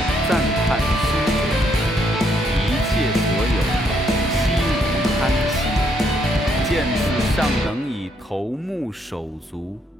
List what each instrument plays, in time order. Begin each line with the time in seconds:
0.06 fingered electric bass D1, distorted electric guitar D2 A2 D3, lead electric guitar E5, kick, open hi-hat
0.31 fingered electric bass D1, distorted electric guitar D2 A2 D3, snare, open hi-hat
0.55 fingered electric bass A1, distorted electric guitar D2 A2 D3, open hi-hat
0.67 kick
0.79 fingered electric bass D1, distorted electric guitar D2 A2 D3, lead electric guitar D5, kick, open hi-hat
0.91 kick
1.03 fingered electric bass D1, distorted electric guitar D2 A2 D3, kick, open hi-hat
1.27 fingered electric bass D1, distorted electric guitar D2 A2 D3, snare, open hi-hat
1.50 fingered electric bass G#1, distorted electric guitar D2 A2 D3, lead electric guitar C5, open hi-hat
1.62 kick
1.73 fingered electric bass A1, distorted electric guitar A2 E3 A3, lead electric guitar B4, kick, open hi-hat
1.86 kick
1.97 fingered electric bass A1, distorted electric guitar A2 E3 A3, kick, open hi-hat
2.15 lead electric guitar A4
2.20 fingered electric bass A1, distorted electric guitar A2 E3 A3, snare, open hi-hat
2.24 lead electric guitar B4
2.44 fingered electric bass E1, distorted electric guitar A2 E3 A3, open hi-hat
2.56 kick
2.66 fingered electric bass A1, distorted electric guitar A2 E3 A3, kick, open hi-hat
2.72 lead electric guitar E5
2.80 kick
2.90 fingered electric bass A1, distorted electric guitar A2 E3 A3, kick, open hi-hat
3.14 fingered electric bass A1, distorted electric guitar A2 E3 A3, snare, open hi-hat
3.38 fingered electric bass A1, distorted electric guitar A2 E3 A3, open hi-hat
3.50 kick
3.61 fingered electric bass B0, distorted electric guitar B1 F#2 B2, kick, open hi-hat
3.69 lead electric guitar F#5
3.74 kick
3.85 fingered electric bass B0, distorted electric guitar B1 F#2 B2, kick, open hi-hat
3.90 lead electric guitar E5
4.08 fingered electric bass B0, distorted electric guitar B1 F#2 B2, snare, open hi-hat
4.33 fingered electric bass F#1, distorted electric guitar B1 F#2 B2, open hi-hat
4.45 kick
4.57 fingered electric bass B0, distorted electric guitar B1 F#2 B2, lead electric guitar D5, kick, open hi-hat
4.69 kick
4.81 fingered electric bass B0, distorted electric guitar B1 F#2 B2, kick, open hi-hat
5.04 fingered electric bass C#1, distorted electric guitar B1 F#2 B2, lead electric guitar D5, snare, open hi-hat
5.28 fingered electric bass D1, distorted electric guitar D2 A2 D3, kick, open hi-hat
5.53 fingered electric bass D1, distorted electric guitar D2 A2 D3, lead electric guitar F#5, open hi-hat
5.75 fingered electric bass D1, distorted electric guitar D2 A2 D3, kick, open hi-hat
5.99 fingered electric bass D1, distorted electric guitar D2 A2 D3, lead electric guitar F#5, snare, open hi-hat
6.23 fingered electric bass A1, distorted electric guitar D2 A2 D3, lead electric guitar D5, open hi-hat
6.36 kick
6.46 fingered electric bass C1, distorted electric guitar C2 G2 C3, lead electric guitar E5, kick, open hi-hat
6.59 kick
6.70 fingered electric bass C1, distorted electric guitar C2 G2 C3, kick, open hi-hat
6.93 fingered electric bass C1, distorted electric guitar C2 G2 C3, snare
6.98 lead electric guitar D5
7.06 mid tom
7.16 fingered electric bass C1, distorted electric guitar C2 G2 C3, snare
7.31 kick
7.41 fingered electric bass B0, distorted electric guitar B1 F#2 B2, lead electric guitar B4, snare, china